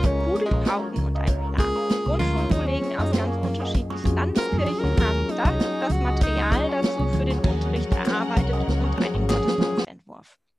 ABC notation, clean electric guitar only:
X:1
M:4/4
L:1/16
Q:"Swing 16ths" 1/4=97
K:Ebdor
V:1 name="Clean electric guitar"
[FBd] z2 [FBd] [FBd] z2 [FBe] [FBd] z2 [FBd] z2 [FBd] [FBd] | [GAd] z2 [GAd] [GAd] z2 [GAe] z [GAd] z2 [GAd] z2 [GAd] | [GAd] z2 [GAd] [GAd] z2 [GAe] z3 [GAd] [GAd] z2 [GAd] | [GAd] z2 [GAd] [GAd] z2 [GAe] z [GAd] z2 [GAd] z2 [GAd] |]